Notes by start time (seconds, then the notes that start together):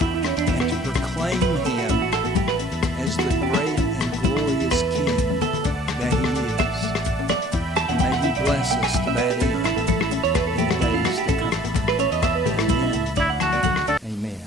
0.00 E2 E4 E5 G5 B5, kick, closed hi-hat
0.14 E4
0.23 C#4, cross-stick, closed hi-hat, muted conga, maracas
0.37 E2 D4, closed hi-hat
0.47 B3 E4, kick, closed hi-hat, high conga, maracas
0.60 B3, cross-stick
0.70 E4, closed hi-hat, maracas
0.84 B1, closed hi-hat
0.94 C#4, kick, cross-stick, closed hi-hat, muted conga, maracas
1.17 B3, closed hi-hat, maracas
1.32 B3, cross-stick, closed hi-hat
1.41 B4, kick, closed hi-hat, high conga, maracas
1.55 C#4 C#5
1.65 B3 A4, closed hi-hat, muted conga, maracas
1.78 F#4, closed hi-hat
1.88 A1 C#4 E4 A5, kick, closed hi-hat, muted conga, maracas
2.02 F#4
2.12 A4, cross-stick, closed hi-hat, muted conga, maracas
2.24 A1 B3 F#4, closed hi-hat
2.35 A3 G4, kick, closed hi-hat, high conga, maracas
2.48 B4, cross-stick
2.59 C#4, closed hi-hat, maracas
2.72 E2, closed hi-hat
2.83 B3, kick, cross-stick, closed hi-hat, muted conga, maracas
3.06 A3, closed hi-hat, high conga, maracas
3.18 B3 F#4, cross-stick, closed hi-hat
3.30 E4, kick, closed hi-hat, maracas
3.41 C#4 G4
3.53 B3 A4, cross-stick, closed hi-hat, muted conga, high conga, maracas
3.66 F#4, closed hi-hat
3.77 A1 C#4 E4, kick, closed hi-hat, muted conga, maracas
4.00 cross-stick, closed hi-hat, muted conga, maracas
4.12 A1 B3, closed hi-hat
4.23 A3 E4, kick, closed hi-hat, high conga, maracas
4.37 cross-stick
4.47 C#4, closed hi-hat, maracas
4.60 E2, closed hi-hat
4.70 B3 B4, kick, cross-stick, closed hi-hat, muted conga, maracas
4.95 A3, closed hi-hat
5.07 A3, cross-stick, closed hi-hat
5.18 kick, closed hi-hat, high conga, maracas
5.30 C#4, high conga
5.41 B3 A4, closed hi-hat, low conga, maracas
5.53 closed hi-hat, low conga
5.63 D2 D4 D5 F#5 A5, kick, closed hi-hat, maracas
5.88 cross-stick, closed hi-hat, muted conga, maracas
6.01 D2 B3, closed hi-hat
6.11 A3 A4, kick, closed hi-hat, high conga, maracas
6.24 cross-stick
6.35 D4, closed hi-hat, maracas
6.48 A1, closed hi-hat
6.58 B3 E5, kick, cross-stick, closed hi-hat, muted conga, maracas
6.82 A3, closed hi-hat, high conga, maracas
6.95 cross-stick, closed hi-hat
7.05 kick, closed hi-hat, maracas
7.19 C#4
7.28 B3 D5, cross-stick, closed hi-hat, muted conga, high conga, maracas
7.42 closed hi-hat
7.52 E2 E4 E5 G5 B5, kick, closed hi-hat, muted conga, maracas
7.76 A5, cross-stick, closed hi-hat, muted conga, maracas
7.89 E2 C#4 F#5, closed hi-hat
7.99 B3 G5, kick, closed hi-hat, high conga, maracas
8.12 F#5, cross-stick
8.22 E4 E5, closed hi-hat, maracas
8.35 B1 D5, closed hi-hat
8.45 C#4 E5, kick, cross-stick, closed hi-hat, muted conga, maracas
8.60 F#5
8.70 B3 G5, closed hi-hat, maracas
8.83 G#5, muted nylon-string guitar stroke, cross-stick, closed hi-hat
8.93 E5, kick, closed hi-hat, high conga, maracas
9.07 C#4 E5
9.17 B3 B4, closed hi-hat, muted conga, maracas
9.30 G4, closed hi-hat
9.39 A1 C#4 A4 A5 B5, kick, closed hi-hat, muted conga, maracas
9.54 C#4
9.64 E4, cross-stick, closed hi-hat, muted conga, maracas
9.76 A1 B3 A4, closed hi-hat
9.87 A3 A4, kick, closed hi-hat, high conga, maracas
10.00 E4, cross-stick
10.11 C#4, muted clean electric guitar stroke, closed hi-hat, maracas
10.24 E2 C#5, closed hi-hat
10.34 B3 B4, kick, cross-stick, closed hi-hat, muted conga, maracas
10.47 A4
10.58 A3 G4, closed hi-hat, high conga, maracas
10.70 A3 F#4, cross-stick, closed hi-hat
10.81 E4, kick, closed hi-hat, maracas
10.94 C#4 F4
11.04 B3 F#4, cross-stick, closed hi-hat, high conga, maracas
11.18 G4, closed hi-hat
11.28 A1 C#4 A4, kick, closed hi-hat, muted conga, maracas
11.41 E4
11.52 cross-stick, closed hi-hat, muted conga, maracas
11.64 A1 B3, closed hi-hat
11.75 muted nylon-string guitar stroke, kick, closed hi-hat, high conga, maracas
11.88 B4, cross-stick
11.99 C#4 C#5, closed hi-hat, maracas
12.11 E2 D#5, closed hi-hat
12.22 B3 E5, kick, cross-stick, closed hi-hat, muted conga, maracas
12.35 B4
12.45 A1 A3 G4, closed hi-hat, low conga, maracas
12.58 A3 E4, cross-stick, closed hi-hat
12.68 B1 E4, kick, closed hi-hat, high conga, maracas
12.82 C#4
12.92 C#2 B3, closed hi-hat, muted conga, maracas
13.06 closed hi-hat
13.16 D2 D4 E4 D5, kick, closed hi-hat, muted conga, maracas
13.30 F#5
13.40 F#4 A5, cross-stick, closed hi-hat, muted conga, high conga, maracas
13.53 B3 D5, closed hi-hat
13.63 D2 A3 F#5, kick, closed hi-hat, high conga, maracas
13.76 cross-stick
13.87 D2 D4 A4 D5, closed hi-hat, maracas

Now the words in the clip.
and to proclaim him as the great and glorious King that he is. And may He bless us to that end in the days to come. Amen. Amen.